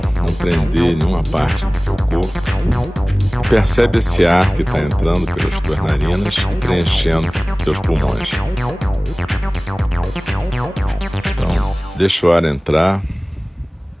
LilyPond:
<<
  \new Staff \with { instrumentName = "Acid bass" } { \clef bass \time 4/4 \key f \lydian \tempo 4 = 123 g,16 f,16 g,16 f16 g,16 g16 b,16 g16 g,16 g,,16 g16 b,16 g,16 g16 f,16 g,16 | r16 f,16 g,16 f16 g,16 g16 b,16 g16 g,16 g,,16 g16 b,16 g,16 g16 f,16 g,16 | g,16 f,16 g,16 f16 g,16 g16 b,16 g16 g,16 g,,16 g16 f,16 g,16 g16 f,16 g,16 | r16 f,16 g,16 f16 g,16 g16 b,16 g16 g,16 g,,16 g16 f,16 g,16 g16 f,16 g,16 |
r16 f,16 g,16 f16 g,16 g16 b,16 g16 g,16 g,,16 g16 f,16 g,16 g16 f,16 g,16 | r16 f,16 g,16 f16 g,16 g16 b,16 g16 g,16 g,,16 g16 g,16 g16 c16 g,8 | r1 | }
  \new Staff \with { instrumentName = "Sub bass" } { \clef bass \time 4/4 \key f \lydian g,,16 r8 g,,16 r8 f,,16 r8 g,,8 g,,16 r16 g,,8. | g,,16 r8 g,,16 r8 f,,16 r8 g,8 g,,8 g,,8. | r1 | r1 |
r1 | r2. r8 g,,8 | r1 | }
  \new DrumStaff \with { instrumentName = "Drums" } \drummode { \time 4/4 <hh bd>16 hh16 <hho ss>16 hh16 <hc hh bd>8 hho16 <hh ss>16 <hh bd>16 hh16 hho16 hh16 <hc hh bd>16 hh16 hho16 hh16 | <hh bd>16 hh16 hho16 hho16 <hc hh bd>16 hh16 hho16 hh16 <hh bd>16 <hc hh>16 hho16 hh16 <hc hh bd>16 hh16 hho16 hh16 | <hh bd>16 hh16 <hho ss>16 hh16 <hc hh bd>8 hho16 <hh ss>16 <hh bd>16 hh16 hho16 hh16 <hc hh bd>16 hh16 hho16 hh16 | <hh bd>16 hh16 hho16 hho16 <hc hh bd>8 hho16 hh16 <hh bd>16 <hc hh>16 hho16 hh16 <hc hh bd>16 hh16 hho16 hh16 |
<hh bd>16 hh16 <hho ss>16 hh16 <hc hh bd>8 hho16 <hh ss>16 <hh bd>16 hh16 hho16 hh16 <hc hh bd>16 hh16 hho16 hh16 | <hh bd>16 hh16 <hho ss>16 hho16 <hc hh bd>16 hh16 hho16 <hh ss>16 <hh bd>16 <hc hh>16 hho16 hh16 <hc hh bd>16 hh16 <cymc bd>8 | r4 r4 r4 r4 | }
>>